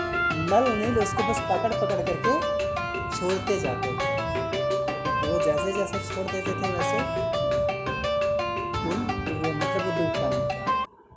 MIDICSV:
0, 0, Header, 1, 6, 480
1, 0, Start_track
1, 0, Key_signature, -1, "minor"
1, 0, Tempo, 351288
1, 1619, Time_signature, 4, 2, 24, 8
1, 14834, End_track
2, 0, Start_track
2, 0, Title_t, "Flute"
2, 0, Program_c, 0, 73
2, 14578, Note_on_c, 0, 84, 106
2, 14833, Note_off_c, 0, 84, 0
2, 14834, End_track
3, 0, Start_track
3, 0, Title_t, "Trumpet"
3, 0, Program_c, 1, 56
3, 0, Note_on_c, 1, 76, 93
3, 181, Note_on_c, 1, 77, 102
3, 201, Note_off_c, 1, 76, 0
3, 416, Note_on_c, 1, 76, 93
3, 436, Note_off_c, 1, 77, 0
3, 646, Note_off_c, 1, 76, 0
3, 654, Note_on_c, 1, 74, 83
3, 1563, Note_off_c, 1, 74, 0
3, 14834, End_track
4, 0, Start_track
4, 0, Title_t, "Cuban tres"
4, 0, Program_c, 2, 25
4, 0, Note_on_c, 2, 65, 75
4, 407, Note_off_c, 2, 65, 0
4, 416, Note_on_c, 2, 69, 78
4, 883, Note_off_c, 2, 69, 0
4, 900, Note_on_c, 2, 67, 79
4, 1366, Note_off_c, 2, 67, 0
4, 1381, Note_on_c, 2, 67, 78
4, 1613, Note_off_c, 2, 67, 0
4, 1621, Note_on_c, 2, 61, 85
4, 1853, Note_off_c, 2, 61, 0
4, 1870, Note_on_c, 2, 64, 78
4, 2331, Note_off_c, 2, 64, 0
4, 2348, Note_on_c, 2, 74, 74
4, 2811, Note_off_c, 2, 74, 0
4, 2822, Note_on_c, 2, 67, 74
4, 3055, Note_off_c, 2, 67, 0
4, 3060, Note_on_c, 2, 72, 75
4, 3294, Note_off_c, 2, 72, 0
4, 3302, Note_on_c, 2, 74, 87
4, 3768, Note_off_c, 2, 74, 0
4, 3777, Note_on_c, 2, 65, 81
4, 4246, Note_off_c, 2, 65, 0
4, 4263, Note_on_c, 2, 69, 76
4, 4730, Note_off_c, 2, 69, 0
4, 4741, Note_on_c, 2, 67, 75
4, 5208, Note_off_c, 2, 67, 0
4, 5230, Note_on_c, 2, 67, 84
4, 5460, Note_off_c, 2, 67, 0
4, 5462, Note_on_c, 2, 61, 78
4, 5696, Note_off_c, 2, 61, 0
4, 5711, Note_on_c, 2, 64, 80
4, 6174, Note_off_c, 2, 64, 0
4, 6190, Note_on_c, 2, 74, 81
4, 6653, Note_off_c, 2, 74, 0
4, 6665, Note_on_c, 2, 67, 80
4, 6898, Note_off_c, 2, 67, 0
4, 6901, Note_on_c, 2, 72, 73
4, 7136, Note_off_c, 2, 72, 0
4, 7145, Note_on_c, 2, 74, 81
4, 7611, Note_off_c, 2, 74, 0
4, 7618, Note_on_c, 2, 65, 76
4, 8087, Note_off_c, 2, 65, 0
4, 8103, Note_on_c, 2, 69, 73
4, 8570, Note_off_c, 2, 69, 0
4, 8579, Note_on_c, 2, 67, 78
4, 9047, Note_off_c, 2, 67, 0
4, 9069, Note_on_c, 2, 67, 80
4, 9299, Note_off_c, 2, 67, 0
4, 9302, Note_on_c, 2, 61, 82
4, 9536, Note_off_c, 2, 61, 0
4, 9548, Note_on_c, 2, 64, 79
4, 10011, Note_off_c, 2, 64, 0
4, 10018, Note_on_c, 2, 74, 80
4, 10486, Note_off_c, 2, 74, 0
4, 10501, Note_on_c, 2, 67, 76
4, 10734, Note_off_c, 2, 67, 0
4, 10745, Note_on_c, 2, 72, 69
4, 10975, Note_off_c, 2, 72, 0
4, 10981, Note_on_c, 2, 74, 84
4, 11447, Note_off_c, 2, 74, 0
4, 11462, Note_on_c, 2, 65, 85
4, 11927, Note_off_c, 2, 65, 0
4, 11940, Note_on_c, 2, 69, 80
4, 12406, Note_off_c, 2, 69, 0
4, 12418, Note_on_c, 2, 67, 77
4, 12880, Note_off_c, 2, 67, 0
4, 12897, Note_on_c, 2, 67, 85
4, 13130, Note_off_c, 2, 67, 0
4, 13134, Note_on_c, 2, 61, 87
4, 13369, Note_off_c, 2, 61, 0
4, 13376, Note_on_c, 2, 64, 82
4, 13842, Note_off_c, 2, 64, 0
4, 13862, Note_on_c, 2, 74, 76
4, 14325, Note_off_c, 2, 74, 0
4, 14342, Note_on_c, 2, 67, 79
4, 14572, Note_off_c, 2, 67, 0
4, 14581, Note_on_c, 2, 72, 74
4, 14811, Note_off_c, 2, 72, 0
4, 14834, End_track
5, 0, Start_track
5, 0, Title_t, "Upright bass"
5, 0, Program_c, 3, 32
5, 416, Note_on_c, 3, 31, 99
5, 1088, Note_off_c, 3, 31, 0
5, 1139, Note_on_c, 3, 33, 94
5, 2262, Note_off_c, 3, 33, 0
5, 2340, Note_on_c, 3, 36, 104
5, 2787, Note_off_c, 3, 36, 0
5, 2818, Note_on_c, 3, 36, 79
5, 3043, Note_off_c, 3, 36, 0
5, 3060, Note_on_c, 3, 38, 85
5, 4184, Note_off_c, 3, 38, 0
5, 4259, Note_on_c, 3, 31, 96
5, 4931, Note_off_c, 3, 31, 0
5, 4975, Note_on_c, 3, 33, 96
5, 6102, Note_off_c, 3, 33, 0
5, 6187, Note_on_c, 3, 36, 99
5, 6856, Note_off_c, 3, 36, 0
5, 6896, Note_on_c, 3, 38, 91
5, 8022, Note_off_c, 3, 38, 0
5, 8102, Note_on_c, 3, 31, 96
5, 8773, Note_off_c, 3, 31, 0
5, 8819, Note_on_c, 3, 33, 93
5, 9942, Note_off_c, 3, 33, 0
5, 10012, Note_on_c, 3, 36, 97
5, 10463, Note_off_c, 3, 36, 0
5, 10498, Note_on_c, 3, 36, 76
5, 10723, Note_off_c, 3, 36, 0
5, 10743, Note_on_c, 3, 38, 99
5, 11862, Note_off_c, 3, 38, 0
5, 11932, Note_on_c, 3, 31, 104
5, 12605, Note_off_c, 3, 31, 0
5, 12662, Note_on_c, 3, 33, 96
5, 13780, Note_off_c, 3, 33, 0
5, 13862, Note_on_c, 3, 36, 103
5, 14305, Note_off_c, 3, 36, 0
5, 14342, Note_on_c, 3, 36, 76
5, 14562, Note_off_c, 3, 36, 0
5, 14570, Note_on_c, 3, 38, 89
5, 14834, Note_off_c, 3, 38, 0
5, 14834, End_track
6, 0, Start_track
6, 0, Title_t, "Drums"
6, 181, Note_on_c, 9, 60, 60
6, 183, Note_on_c, 9, 70, 29
6, 186, Note_on_c, 9, 75, 66
6, 318, Note_off_c, 9, 60, 0
6, 319, Note_off_c, 9, 70, 0
6, 322, Note_off_c, 9, 75, 0
6, 411, Note_on_c, 9, 70, 77
6, 548, Note_off_c, 9, 70, 0
6, 649, Note_on_c, 9, 70, 93
6, 659, Note_on_c, 9, 60, 73
6, 786, Note_off_c, 9, 70, 0
6, 796, Note_off_c, 9, 60, 0
6, 898, Note_on_c, 9, 70, 31
6, 1035, Note_off_c, 9, 70, 0
6, 1135, Note_on_c, 9, 75, 63
6, 1141, Note_on_c, 9, 60, 66
6, 1141, Note_on_c, 9, 61, 79
6, 1142, Note_on_c, 9, 70, 30
6, 1272, Note_off_c, 9, 75, 0
6, 1278, Note_off_c, 9, 60, 0
6, 1278, Note_off_c, 9, 61, 0
6, 1279, Note_off_c, 9, 70, 0
6, 1377, Note_on_c, 9, 70, 73
6, 1513, Note_off_c, 9, 70, 0
6, 1616, Note_on_c, 9, 70, 93
6, 1628, Note_on_c, 9, 60, 76
6, 1753, Note_off_c, 9, 70, 0
6, 1765, Note_off_c, 9, 60, 0
6, 1866, Note_on_c, 9, 75, 72
6, 1868, Note_on_c, 9, 70, 32
6, 1871, Note_on_c, 9, 60, 37
6, 2003, Note_off_c, 9, 75, 0
6, 2005, Note_off_c, 9, 70, 0
6, 2008, Note_off_c, 9, 60, 0
6, 2108, Note_on_c, 9, 70, 29
6, 2109, Note_on_c, 9, 60, 65
6, 2245, Note_off_c, 9, 70, 0
6, 2246, Note_off_c, 9, 60, 0
6, 2348, Note_on_c, 9, 60, 33
6, 2349, Note_on_c, 9, 70, 72
6, 2484, Note_off_c, 9, 60, 0
6, 2486, Note_off_c, 9, 70, 0
6, 2588, Note_on_c, 9, 70, 93
6, 2589, Note_on_c, 9, 60, 72
6, 2725, Note_off_c, 9, 70, 0
6, 2726, Note_off_c, 9, 60, 0
6, 2823, Note_on_c, 9, 75, 64
6, 2829, Note_on_c, 9, 70, 29
6, 2831, Note_on_c, 9, 60, 38
6, 2960, Note_off_c, 9, 75, 0
6, 2965, Note_off_c, 9, 70, 0
6, 2967, Note_off_c, 9, 60, 0
6, 3066, Note_on_c, 9, 60, 72
6, 3066, Note_on_c, 9, 61, 81
6, 3069, Note_on_c, 9, 70, 30
6, 3203, Note_off_c, 9, 60, 0
6, 3203, Note_off_c, 9, 61, 0
6, 3206, Note_off_c, 9, 70, 0
6, 3305, Note_on_c, 9, 70, 73
6, 3442, Note_off_c, 9, 70, 0
6, 3542, Note_on_c, 9, 70, 89
6, 3543, Note_on_c, 9, 75, 65
6, 3546, Note_on_c, 9, 60, 75
6, 3678, Note_off_c, 9, 70, 0
6, 3680, Note_off_c, 9, 75, 0
6, 3683, Note_off_c, 9, 60, 0
6, 3781, Note_on_c, 9, 70, 32
6, 3918, Note_off_c, 9, 70, 0
6, 4019, Note_on_c, 9, 70, 30
6, 4020, Note_on_c, 9, 75, 69
6, 4022, Note_on_c, 9, 60, 56
6, 4156, Note_off_c, 9, 70, 0
6, 4156, Note_off_c, 9, 75, 0
6, 4158, Note_off_c, 9, 60, 0
6, 4256, Note_on_c, 9, 70, 77
6, 4393, Note_off_c, 9, 70, 0
6, 4500, Note_on_c, 9, 60, 80
6, 4500, Note_on_c, 9, 70, 92
6, 4637, Note_off_c, 9, 60, 0
6, 4637, Note_off_c, 9, 70, 0
6, 4748, Note_on_c, 9, 70, 33
6, 4885, Note_off_c, 9, 70, 0
6, 4980, Note_on_c, 9, 60, 67
6, 4980, Note_on_c, 9, 61, 81
6, 4983, Note_on_c, 9, 75, 68
6, 4987, Note_on_c, 9, 70, 29
6, 5117, Note_off_c, 9, 60, 0
6, 5117, Note_off_c, 9, 61, 0
6, 5120, Note_off_c, 9, 75, 0
6, 5123, Note_off_c, 9, 70, 0
6, 5228, Note_on_c, 9, 70, 78
6, 5365, Note_off_c, 9, 70, 0
6, 5460, Note_on_c, 9, 60, 73
6, 5468, Note_on_c, 9, 70, 94
6, 5597, Note_off_c, 9, 60, 0
6, 5605, Note_off_c, 9, 70, 0
6, 5704, Note_on_c, 9, 75, 69
6, 5708, Note_on_c, 9, 60, 39
6, 5713, Note_on_c, 9, 70, 32
6, 5840, Note_off_c, 9, 75, 0
6, 5844, Note_off_c, 9, 60, 0
6, 5849, Note_off_c, 9, 70, 0
6, 5945, Note_on_c, 9, 60, 97
6, 5957, Note_on_c, 9, 70, 30
6, 6081, Note_off_c, 9, 60, 0
6, 6094, Note_off_c, 9, 70, 0
6, 6184, Note_on_c, 9, 60, 85
6, 6196, Note_on_c, 9, 70, 72
6, 6320, Note_off_c, 9, 60, 0
6, 6332, Note_off_c, 9, 70, 0
6, 6424, Note_on_c, 9, 60, 77
6, 6432, Note_on_c, 9, 70, 89
6, 6561, Note_off_c, 9, 60, 0
6, 6569, Note_off_c, 9, 70, 0
6, 6664, Note_on_c, 9, 61, 99
6, 6667, Note_on_c, 9, 75, 64
6, 6676, Note_on_c, 9, 70, 29
6, 6801, Note_off_c, 9, 61, 0
6, 6803, Note_off_c, 9, 75, 0
6, 6812, Note_off_c, 9, 70, 0
6, 6907, Note_on_c, 9, 61, 96
6, 6916, Note_on_c, 9, 70, 30
6, 7044, Note_off_c, 9, 61, 0
6, 7053, Note_off_c, 9, 70, 0
6, 7149, Note_on_c, 9, 61, 76
6, 7150, Note_on_c, 9, 70, 75
6, 7286, Note_off_c, 9, 61, 0
6, 7286, Note_off_c, 9, 70, 0
6, 7379, Note_on_c, 9, 75, 69
6, 7381, Note_on_c, 9, 60, 75
6, 7396, Note_on_c, 9, 70, 99
6, 7516, Note_off_c, 9, 75, 0
6, 7518, Note_off_c, 9, 60, 0
6, 7533, Note_off_c, 9, 70, 0
6, 7632, Note_on_c, 9, 70, 31
6, 7768, Note_off_c, 9, 70, 0
6, 7858, Note_on_c, 9, 60, 56
6, 7858, Note_on_c, 9, 75, 71
6, 7876, Note_on_c, 9, 70, 30
6, 7994, Note_off_c, 9, 60, 0
6, 7995, Note_off_c, 9, 75, 0
6, 8013, Note_off_c, 9, 70, 0
6, 8118, Note_on_c, 9, 70, 73
6, 8254, Note_off_c, 9, 70, 0
6, 8338, Note_on_c, 9, 60, 75
6, 8356, Note_on_c, 9, 70, 95
6, 8475, Note_off_c, 9, 60, 0
6, 8493, Note_off_c, 9, 70, 0
6, 8600, Note_on_c, 9, 70, 30
6, 8736, Note_off_c, 9, 70, 0
6, 8814, Note_on_c, 9, 75, 65
6, 8827, Note_on_c, 9, 60, 70
6, 8827, Note_on_c, 9, 61, 84
6, 8837, Note_on_c, 9, 70, 30
6, 8951, Note_off_c, 9, 75, 0
6, 8964, Note_off_c, 9, 60, 0
6, 8964, Note_off_c, 9, 61, 0
6, 8974, Note_off_c, 9, 70, 0
6, 9071, Note_on_c, 9, 70, 79
6, 9207, Note_off_c, 9, 70, 0
6, 9295, Note_on_c, 9, 60, 72
6, 9312, Note_on_c, 9, 70, 93
6, 9432, Note_off_c, 9, 60, 0
6, 9448, Note_off_c, 9, 70, 0
6, 9539, Note_on_c, 9, 75, 67
6, 9544, Note_on_c, 9, 60, 37
6, 9551, Note_on_c, 9, 70, 33
6, 9676, Note_off_c, 9, 75, 0
6, 9681, Note_off_c, 9, 60, 0
6, 9688, Note_off_c, 9, 70, 0
6, 9786, Note_on_c, 9, 60, 63
6, 9792, Note_on_c, 9, 70, 29
6, 9923, Note_off_c, 9, 60, 0
6, 9929, Note_off_c, 9, 70, 0
6, 10028, Note_on_c, 9, 60, 33
6, 10031, Note_on_c, 9, 70, 76
6, 10164, Note_off_c, 9, 60, 0
6, 10167, Note_off_c, 9, 70, 0
6, 10267, Note_on_c, 9, 60, 78
6, 10269, Note_on_c, 9, 70, 94
6, 10404, Note_off_c, 9, 60, 0
6, 10406, Note_off_c, 9, 70, 0
6, 10504, Note_on_c, 9, 75, 71
6, 10506, Note_on_c, 9, 70, 32
6, 10509, Note_on_c, 9, 60, 40
6, 10640, Note_off_c, 9, 75, 0
6, 10642, Note_off_c, 9, 70, 0
6, 10646, Note_off_c, 9, 60, 0
6, 10745, Note_on_c, 9, 70, 29
6, 10746, Note_on_c, 9, 60, 70
6, 10746, Note_on_c, 9, 61, 80
6, 10881, Note_off_c, 9, 70, 0
6, 10883, Note_off_c, 9, 60, 0
6, 10883, Note_off_c, 9, 61, 0
6, 10989, Note_on_c, 9, 70, 76
6, 11126, Note_off_c, 9, 70, 0
6, 11223, Note_on_c, 9, 60, 70
6, 11227, Note_on_c, 9, 75, 73
6, 11228, Note_on_c, 9, 70, 94
6, 11359, Note_off_c, 9, 60, 0
6, 11364, Note_off_c, 9, 75, 0
6, 11365, Note_off_c, 9, 70, 0
6, 11469, Note_on_c, 9, 70, 33
6, 11605, Note_off_c, 9, 70, 0
6, 11701, Note_on_c, 9, 60, 65
6, 11705, Note_on_c, 9, 70, 28
6, 11712, Note_on_c, 9, 75, 70
6, 11838, Note_off_c, 9, 60, 0
6, 11841, Note_off_c, 9, 70, 0
6, 11849, Note_off_c, 9, 75, 0
6, 11937, Note_on_c, 9, 70, 74
6, 12074, Note_off_c, 9, 70, 0
6, 12169, Note_on_c, 9, 70, 90
6, 12178, Note_on_c, 9, 60, 79
6, 12306, Note_off_c, 9, 70, 0
6, 12314, Note_off_c, 9, 60, 0
6, 12408, Note_on_c, 9, 70, 31
6, 12545, Note_off_c, 9, 70, 0
6, 12653, Note_on_c, 9, 70, 30
6, 12659, Note_on_c, 9, 60, 71
6, 12659, Note_on_c, 9, 61, 78
6, 12671, Note_on_c, 9, 75, 73
6, 12790, Note_off_c, 9, 70, 0
6, 12796, Note_off_c, 9, 60, 0
6, 12796, Note_off_c, 9, 61, 0
6, 12808, Note_off_c, 9, 75, 0
6, 12897, Note_on_c, 9, 70, 76
6, 13033, Note_off_c, 9, 70, 0
6, 13130, Note_on_c, 9, 70, 94
6, 13135, Note_on_c, 9, 60, 73
6, 13267, Note_off_c, 9, 70, 0
6, 13271, Note_off_c, 9, 60, 0
6, 13366, Note_on_c, 9, 70, 30
6, 13382, Note_on_c, 9, 60, 37
6, 13384, Note_on_c, 9, 75, 69
6, 13503, Note_off_c, 9, 70, 0
6, 13518, Note_off_c, 9, 60, 0
6, 13520, Note_off_c, 9, 75, 0
6, 13616, Note_on_c, 9, 60, 63
6, 13618, Note_on_c, 9, 70, 30
6, 13752, Note_off_c, 9, 60, 0
6, 13754, Note_off_c, 9, 70, 0
6, 13854, Note_on_c, 9, 70, 71
6, 13855, Note_on_c, 9, 60, 89
6, 13991, Note_off_c, 9, 70, 0
6, 13992, Note_off_c, 9, 60, 0
6, 14094, Note_on_c, 9, 60, 90
6, 14096, Note_on_c, 9, 70, 90
6, 14231, Note_off_c, 9, 60, 0
6, 14233, Note_off_c, 9, 70, 0
6, 14339, Note_on_c, 9, 70, 29
6, 14345, Note_on_c, 9, 75, 66
6, 14476, Note_off_c, 9, 70, 0
6, 14481, Note_off_c, 9, 75, 0
6, 14573, Note_on_c, 9, 61, 91
6, 14584, Note_on_c, 9, 70, 31
6, 14709, Note_off_c, 9, 61, 0
6, 14721, Note_off_c, 9, 70, 0
6, 14834, End_track
0, 0, End_of_file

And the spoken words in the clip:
नल नील उसको बस पकड़ पकड़ करके छोड़ते जाते थे। तो वो जैसे जैसे छोड़ देते थे, वैसे पुल वो मतलब वो डूबता नहीं था।